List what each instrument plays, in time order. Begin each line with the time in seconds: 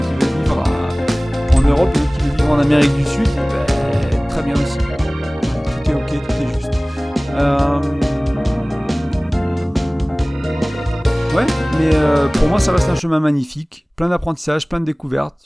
Already playing: fingered electric bass E2, tonewheel organ E3 A#3 C4 G4, grand piano G3 A#3 C4 E4 C5, horn section E4 G4
0.02 ride, tambourine
0.21 fingered electric bass D#1, grand piano G3 A#3 C4 E4 A#4, snare, clap, ride, tambourine
0.46 fingered electric bass E1, kick, snare, ride, tambourine
0.65 fingered electric bass F1, tonewheel organ F3 A3 A4, grand piano C4 F4 A4, kick, ride, tambourine
0.90 ride, tambourine
0.98 grand piano C4 F4 C5
1.08 fingered electric bass A1, snare, clap, ride, tambourine
1.32 grand piano C4 F4 C5, ride, tambourine
1.52 fingered electric bass C2, kick, ride, tambourine
1.64 grand piano C4 F4 A4
1.76 grand piano F5, ride, tambourine
1.95 fingered electric bass C#2, grand piano A5, snare, clap, ride, tambourine
2.19 grand piano F5, kick, snare, ride, tambourine
2.39 fingered electric bass A#1, grand piano A#2 C#4 F4 A#4, tonewheel organ A#3 C#4 A#4, kick, ride, tambourine
2.63 ride, tambourine
2.72 grand piano C#4 F4 A#4
2.81 fingered electric bass C2, snare, clap, ride, tambourine
3.06 grand piano C#4 F4 A#4, ride, tambourine
3.25 fingered electric bass C#2, kick, snare, ride, tambourine
3.37 grand piano C#4 F4 C5
3.49 grand piano C#6, ride, tambourine
3.68 fingered electric bass G#1, grand piano C#4 F4 G#4 F5, kick, snare, clap, tambourine
3.81 high tom
3.93 fingered electric bass A1, mid tom, tambourine
4.03 floor tom
4.12 fingered electric bass A#1, grand piano A#2 A#3 C#4 F4 C#5, tonewheel organ F3 A#3 C#4, kick, closed hi-hat
4.36 tonewheel organ A#4, closed hi-hat
4.55 fingered electric bass C#2, grand piano A#3 C#4 F4 C#5, tonewheel organ F4 C5, kick, snare, closed hi-hat
4.80 kick, closed hi-hat
4.89 grand piano A#3 C#4 F4 D#5
4.98 fingered electric bass D#2, grand piano D#3, tonewheel organ F3 G3 C#4 G4 A#4, kick, snare, closed hi-hat
5.22 grand piano A#3 D#4 G4 C#5, closed hi-hat
5.43 fingered electric bass A#1, tonewheel organ G4, snare, closed hi-hat
5.54 grand piano A#3 D#4 G4 C#5
5.66 fingered electric bass B1, tonewheel organ D#4 A#4, kick, snare, closed hi-hat
5.84 fingered electric bass C2, grand piano C3 B3 D#4 G#4 D#5, tonewheel organ D#3 G#3 C4, kick, closed hi-hat
5.91 grand piano C4
6.11 closed hi-hat
6.29 fingered electric bass A#1, grand piano C4 D#4 G#4 D#5, kick, snare, closed hi-hat
6.54 tonewheel organ G#4, kick, closed hi-hat
6.63 grand piano C4 D#4 G#4 D#5
6.72 fingered electric bass D#2, tonewheel organ C4 D#4 G#4, kick, snare, closed hi-hat
6.97 grand piano C4 D#4 G#4 F5, closed hi-hat
7.16 fingered electric bass C#2, tonewheel organ D#4 A#4, snare, closed hi-hat
7.28 grand piano C4 D#4 G#4 F5
7.40 fingered electric bass D2, kick, closed hi-hat
7.59 fingered electric bass D#2, grand piano D#3 A#3 D#4 G4 D#5, tonewheel organ D#3 G3 A#3, kick, closed hi-hat
7.83 closed hi-hat
8.02 fingered electric bass C2, grand piano A#3 D#4 G4 D#5, kick, snare, closed hi-hat
8.26 kick, closed hi-hat
8.36 grand piano A#3 D#4 G4 D#5
8.45 fingered electric bass A#1, kick, snare, closed hi-hat
8.70 grand piano A#3 D#4 G4 D#5, closed hi-hat
8.89 fingered electric bass D#2, grand piano F5, snare, closed hi-hat
9.13 fingered electric bass E2, grand piano D#5, kick, closed hi-hat
9.32 fingered electric bass F2, tonewheel organ F3 A3 C4, grand piano C4 F4 A4 F5, kick, closed hi-hat
9.57 closed hi-hat
9.75 fingered electric bass D#2, grand piano C4 F4 A4 F5, kick, snare, closed hi-hat
10.00 kick, closed hi-hat
10.09 grand piano C4 F4 A4 F5
10.19 fingered electric bass C#2, grand piano C#3, tonewheel organ F3 A#3 B3 D#4, kick, snare, closed hi-hat
10.43 fingered electric bass D#2, grand piano B3 F4 A#4 D#5, tonewheel organ D#4 F4 A#4, closed hi-hat
10.62 fingered electric bass G#1, snare, closed hi-hat
10.74 grand piano B3 F4 A#4 F5
10.86 fingered electric bass A1, kick, closed hi-hat
11.05 fingered electric bass A#1, grand piano A#2 C#4 F4 A#4, tonewheel organ F3 A#3 C#4 A#4, kick, crash, tambourine
11.29 horn section A#3 A#4, ride, tambourine
11.39 grand piano C#4 F4 A#4
11.48 fingered electric bass C#2, horn section C4 F4 C5, snare, clap, ride, tambourine
11.72 grand piano C#4 F4 C#5, ride, tambourine
11.90 fingered electric bass D#2, tonewheel organ D#3 G4, grand piano D#3, horn section A#3 C#4 G4 A#4, kick, snare, ride, tambourine
12.04 grand piano A#3 C#4 D#4 G4 C#5
12.16 ride, tambourine
12.34 fingered electric bass A#1, horn section G3 A#3 C#4 G4, grand piano A#3 C#4 D#4 G4 C5, snare, clap, ride, tambourine
12.40 grand piano C#5
12.58 fingered electric bass B1, kick, snare, ride, tambourine
12.77 fingered electric bass C2, grand piano C3 D#4 G#4 C5, tonewheel organ G#3 C4 G#4, horn section A#3 D#4 A#4, kick, ride, tambourine